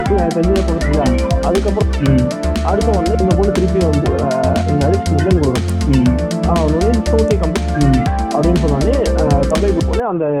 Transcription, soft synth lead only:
\new Staff \with { instrumentName = "Soft synth lead" } { \time 4/4 \key d \minor \tempo 4 = 120 g''8 e''4 d''8 c''4. r8 | d''8 e''4 f''4 d''8 e''4 | f''2.~ f''8 r8 | d''8 e''4 f''8 d''8 e''8 f''4 |
g''8 e''4 d''8 c''4. r8 | }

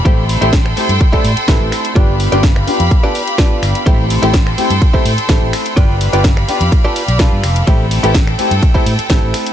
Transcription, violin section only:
\new Staff \with { instrumentName = "Violin section" } { \time 4/4 \key a \minor \tempo 4 = 126 <a' g'' c'''>1 | <g' f'' b''>1 | <a' g'' c'''>1 | <g' f'' b''>1 |
<a' g''>1 | }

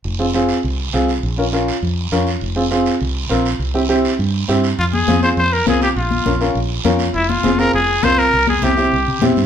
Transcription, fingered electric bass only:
\new Staff \with { instrumentName = "Fingered electric bass" } { \clef bass \time 4/4 \key f \minor \tempo 4 = 203 f,,2 c,4 c,4 | bes,,2 f,4 f,4 | f,,2 c,4 bes,,4 | c,2 g,4 g,4 |
f,4 f,4 f,4 c,4 | bes,,4 bes,,4 bes,,4 f,4 | f,,4 f,,4 f,,4 c,4 | c,4 c,4 c,8 c8 bes,8 g,8 | }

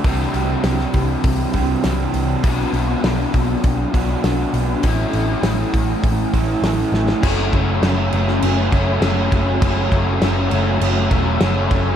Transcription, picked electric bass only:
\new Staff \with { instrumentName = "Picked electric bass" } { \clef bass \time 4/4 \key fis \phrygian \tempo 4 = 100 c,8 c,8 c,8 c,8 c,8 c,8 c,8 c,8 | b,,8 b,,8 b,,8 b,,8 b,,8 b,,8 b,,8 b,,8 | a,,8 a,,8 a,,8 a,,8 a,,8 a,,8 a,,8 a,,8 | fis,,8 fis,,8 fis,,8 fis,,8 fis,,8 fis,,8 fis,,8 fis,,8 |
fis,,8 fis,,8 fis,,8 fis,,8 fis,,8 e,,8 fis,,8 fis,,8 | }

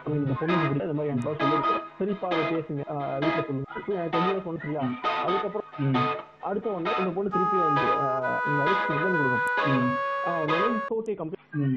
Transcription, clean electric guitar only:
\new Staff \with { instrumentName = "Clean electric guitar" } { \time 4/4 \key e \major \tempo 4 = 66 r8 <e' gis' dis''>16 r8. <e' gis' dis''>16 <e' gis' dis''>16 r8 <e' gis' dis''>16 r8. <e' gis' dis''>16 r16 | r8 <fis' a' dis''>16 r8. <fis' a' dis''>16 <fis' a' dis''>16 r8 <fis' a' dis''>16 r8. <fis' a' dis''>16 r16 | r8 <gis' b' dis''>16 r8. <gis' b' dis''>16 <gis' b' dis''>16 r8 <gis' b' dis''>16 r8. <gis' b' dis''>16 r16 | }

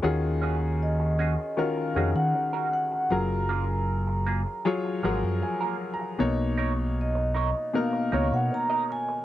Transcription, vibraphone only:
\new Staff \with { instrumentName = "Vibraphone" } { \time 4/4 \key ees \minor \tempo 4 = 78 r4 ees''4 f''8. ges''8. ges''8 | bes''2 r2 | r4 dis''4 f''8. fis''16 ais''8 aes''8 | }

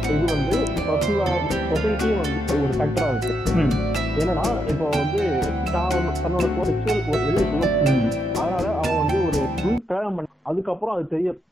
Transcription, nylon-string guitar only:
\new Staff \with { instrumentName = "Nylon-string guitar" } { \time 4/4 \key a \dorian \tempo 4 = 123 <e g c' e'>4 <e g c' e'>8 <g c' e'>8 r8 <g c' e'>8 <e g c' e'>4 | <d a c' fis'>4 <d a c' fis'>8 <a c' fis'>8 r8 <a c' fis'>8 <d a c' fis'>4 | <e g c' e'>4 <e g c' e'>8 <g c' e'>8 r8 <g c' e'>8 <e g c' e'>4 | <d a c' fis'>4 <d a c' fis'>8 <a c' fis'>8 r8 <a c' fis'>8 <d a c' fis'>4 |
<e g c' e'>4 <e g c' e'>8 <g c' e'>8 r8 <g c' e'>8 <e g c' e'>4 | }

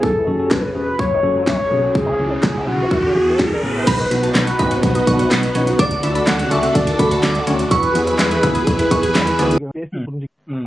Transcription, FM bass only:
\new Staff \with { instrumentName = "FM bass" } { \clef bass \time 4/4 \key b \dorian \tempo 4 = 125 fis,,8 fis,,8 fis,,8 e,,8 fis,,8 fis,,8 fis,,8 b,,8 | cis,8 cis,8 cis,8 b,,8 e,8 e,8 e,8 a,,8 | b,,8 b,,8 b,,8 a,,8 b,,8 b,,8 b,,8 b,,8 | d,8 d,8 d,8 cis,8 d,8 d,8 d,8 d,8 |
e,8 e,8 e,8 d,8 e,8 e,8 e,8 d,8 | }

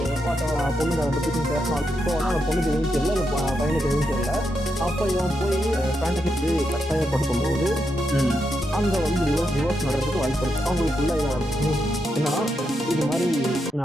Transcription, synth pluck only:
\new Staff \with { instrumentName = "Synth pluck" } { \time 4/4 \key bes \minor \tempo 4 = 140 bes16 c'16 bes16 c'16 f'16 c''16 bes16 c'16 bes16 c'16 f'16 c''16 bes16 c'16 bes16 c'16 | des'16 aes'16 aes16 bes16 aes16 bes16 des'16 aes'16 aes16 bes16 aes16 bes16 des'16 aes'16 aes16 bes16 | aes16 bes16 des'16 aes'16 aes16 bes16 aes16 bes16 des'16 aes'16 aes16 ges'16 aes'16 aes'16 aes'16 aes'16 | aes16 des'16 f'16 des''16 aes16 des'16 aes16 des'16 f'16 des''16 aes16 des'16 aes16 des'16 f'16 des''16 |
aes16 des'16 aes16 des'16 f'16 des''16 aes16 des'16 aes16 des'16 f'16 des''16 aes16 des'16 aes16 des'16 | ees'16 c''16 aes16 c'16 aes16 c'16 ees'16 c''16 aes16 c'16 aes16 c'16 ees'16 c''16 aes16 c'16 | aes16 c'16 ees'16 c''16 aes16 c'16 aes16 c'16 ees'16 c''16 c'16 ees'16 aes16 aes'16 aes16 aes16 | bes16 c'16 f'16 c''16 bes16 c'16 bes16 c'16 f'16 c''16 bes16 c'16 bes16 c'16 f'16 c''16 | }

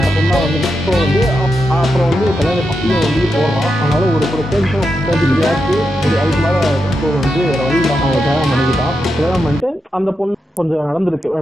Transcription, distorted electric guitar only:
\new Staff \with { instrumentName = "Distorted electric guitar" } { \clef bass \time 4/4 \key g \major \tempo 4 = 100 g,8 f,4 g,8 c4. g8 | <a, e a>2.~ <a, e a>8 <g, d g>8~ | <g, d g>2.~ <g, d g>8 <d a d'>8~ | <d a d'>4. <e, b, e>2~ <e, b, e>8 | }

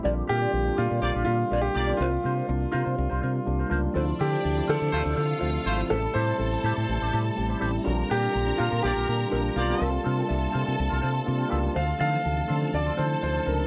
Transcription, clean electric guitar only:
\new Staff \with { instrumentName = "Clean electric guitar" } { \time 4/4 \key d \minor \tempo 4 = 123 <g' bes' d''>8 <g' bes' e''>16 <g' bes' d''>16 r8 <g' bes' d''>16 <g' bes' d''>16 r16 <g' bes' d''>16 <g' bes' d''>16 r16 <g' bes' d''>8 r16 <g' bes' d''>16 | <f' bes' c''>8 <f' bes' c''>16 <f' bes' c''>16 r8 <f' bes' c''>16 <f' bes' c''>16 r16 <f' bes' c''>16 <f' bes' c''>16 r8 <f' bes' c''>16 <f' bes' c''>8 | <f' a' c''>8 <f' a' d''>16 <f' a' c''>16 r8 <f' a' c''>16 <f' a' c''>16 r16 <f' a' c''>16 <f' a' c''>16 r16 <f' a' c''>8 r16 <f' a' c''>16 | <e' g' c''>8 <e' g' c''>16 <e' g' c''>16 r8 <e' g' c''>16 <e' g' c''>16 r16 <e' g' c''>16 <e' g' c''>16 r8 <e' g' c''>16 <e' g' c''>8 |
<d' g' bes'>8 <d' g' c''>16 <d' bes'>16 r8 <d' g' bes'>16 <d' g' bes'>16 r16 <d' g' bes'>16 <d' g' bes'>16 r16 <d' g' bes'>8 r16 <d' g' bes'>16 | <c' f' bes'>8 <c' f' bes'>16 <c' f' bes'>16 r8 <c' f' bes'>16 <c' f' bes'>16 r16 <c' f' bes'>16 <c' f' bes'>16 r8 <c' f' bes'>16 <c' f' bes'>8 | <f' a' c''>8 <f' a' d''>16 <f' a' c''>16 r8 <f' a' c''>16 <f' a' c''>16 r16 <f' a' c''>16 <f' a' c''>16 r16 <f' a' c''>8 r16 <f' a' c''>16 | }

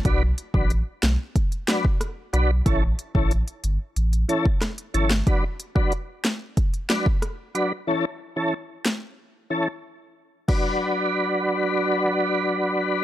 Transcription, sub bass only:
\new Staff \with { instrumentName = "Sub bass" } { \clef bass \time 4/4 \key b \minor \tempo 4 = 92 b,,8 r16 a,,8 r16 b,,16 r4. r16 b,,8 | a,,8 r16 a,,8 r16 g,,16 r16 a,,8 r4 g,,8 | r1 | r1 |
r1 | }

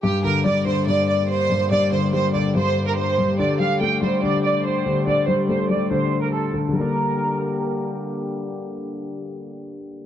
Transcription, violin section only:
\new Staff \with { instrumentName = "Violin section" } { \time 4/4 \key g \minor \tempo 4 = 143 g'8 bes'8 d''8 c''8 d''8 d''8 c''4 | d''8 c''8 c''8 d''8 c''8. bes'16 c''4 | d''8 f''8 g''8 c''8 d''8 d''8 c''4 | d''8 c''8 c''8 d''8 c''8. bes'16 a'8 r8 |
bes'2. r4 | r1 | }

